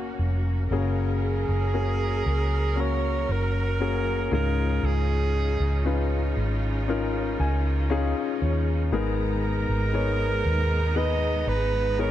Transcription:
0.00 0.15 F#1 medium
0.00 0.67 A#3 medium
0.00 0.71 A#3 soft
0.00 0.67 C#4 medium
0.00 0.72 C#4 soft
0.00 0.19 F#4 medium
0.00 0.67 F#4 medium
0.00 0.72 F#4 soft
0.00 0.73 A#4 medium
0.19 0.67 F1 medium
0.70 1.44 F#1 medium
0.70 2.22 C#3 soft
0.70 4.28 F#3 medium
0.70 1.69 A#3 medium
0.70 8.88 C#4 medium
0.70 1.70 C#4 medium
0.70 1.70 F#4 medium
0.70 2.75 G#4 soft
0.70 1.70 G#4 medium
0.70 4.28 A#4 medium
1.23 2.82 G#4 medium
1.49 2.22 F#1 medium
1.73 2.72 A#3 soft
1.73 2.72 C#4 soft
1.73 2.72 F#4 soft
1.73 2.72 G#4 medium
2.26 3.25 C#2 medium
2.75 3.74 A#3 medium
2.75 3.74 C#4 soft
2.75 3.75 F#4 soft
2.75 4.30 F#4 soft
2.75 3.75 A#4 medium
2.80 3.33 C#5 medium
3.29 4.28 F#1 medium
3.29 4.33 A#4 medium
3.80 4.32 A#3 medium
3.80 4.30 C#4 medium
3.80 4.32 F#4 medium
3.80 4.31 G#4 medium
4.31 4.80 C#2 medium
4.31 5.82 G#2 soft
4.31 8.88 C#3 medium
4.31 5.78 C#4 medium
4.31 5.78 D#4 medium
4.31 8.88 D#4 medium
4.31 8.88 F4 medium
4.31 5.78 F4 medium
4.31 5.78 G#4 medium
4.31 4.87 A#4 medium
4.83 5.56 C#2 medium
4.83 6.38 G#4 medium
5.60 6.32 C#2 medium
5.85 6.82 C#4 medium
5.85 6.82 D#4 soft
5.85 6.83 F4 soft
5.85 6.83 B4 medium
6.37 7.35 G#1 medium
6.88 7.85 C#4 medium
6.88 7.86 D#4 medium
6.88 7.86 F4 medium
6.88 7.86 A#4 medium
7.40 8.12 C#2 medium
7.40 7.87 G#5 medium
7.90 8.87 C#4 medium
7.90 8.87 D#4 medium
7.90 8.87 F4 medium
7.90 8.88 G#4 medium
7.90 8.38 F5 medium
8.42 8.89 D#2 medium
8.42 8.89 C#5 medium
8.92 9.64 G#1 medium
8.92 10.42 G#2 medium
8.92 10.42 D#3 medium
8.92 12.10 G#3 medium
8.92 9.89 B3 medium
8.92 12.10 B3 medium
8.92 9.89 D#4 medium
8.92 12.10 D#4 medium
8.92 9.89 G#4 medium
8.92 9.90 A#4 medium
8.92 12.10 A#5 medium
9.44 10.98 A#4 loud
9.69 10.42 G#1 medium
9.93 10.91 B3 medium
9.93 10.91 D#4 medium
9.93 10.91 G#4 medium
9.93 10.91 C#5 medium
10.45 11.44 D#2 medium
10.96 11.94 B3 medium
10.96 11.94 D#4 medium
10.96 11.94 G#4 medium
10.96 11.95 B4 medium
10.96 11.50 D#5 medium
11.47 12.10 G#1 medium
11.47 12.01 B4 medium
11.98 12.10 B3 medium
11.98 12.10 D#4 medium
11.98 12.10 G#4 medium
11.98 12.10 A#4 medium
11.98 12.10 C#5 medium

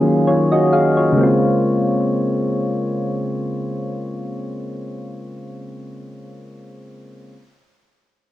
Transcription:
0.00 1.19 D#3 medium
0.00 1.19 F#3 medium
0.00 1.18 A#3 medium
0.00 1.19 C#4 medium
0.00 0.28 F4 medium
0.00 0.27 G#4 medium
0.27 0.50 F4 soft
0.27 0.50 C#5 medium
0.52 0.71 F#4 medium
0.52 0.71 D#5 medium
0.73 0.96 G#4 medium
0.73 0.96 F5 medium
0.97 1.22 F4 soft
0.97 1.40 C#5 medium
1.12 5.77 C#3 medium
1.12 5.79 G#3 medium
1.18 5.82 A#3 medium
1.18 5.85 C4 medium
1.23 5.88 F4 medium

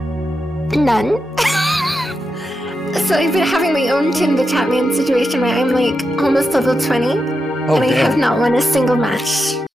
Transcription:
0.00 1.46 D#2 medium
0.00 1.51 D#3 medium
0.00 3.20 A#3 medium
0.00 3.20 F#4 medium
0.00 3.20 C#5 medium
1.51 5.71 F#3 medium
1.77 5.71 G#4 medium
2.24 7.37 C#4 medium
3.42 9.67 A#4 medium
4.15 5.92 D#4 medium
4.68 6.44 A#4 soft
5.70 9.67 D#3 medium
5.70 9.67 C#4 medium
6.22 9.67 D#4 medium
6.22 9.67 G4 soft
7.56 9.67 G4 medium

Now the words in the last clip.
none. so I've been having my own Tim the Tatman situation where I'm like almost level 20 Oh and I have not won a single match.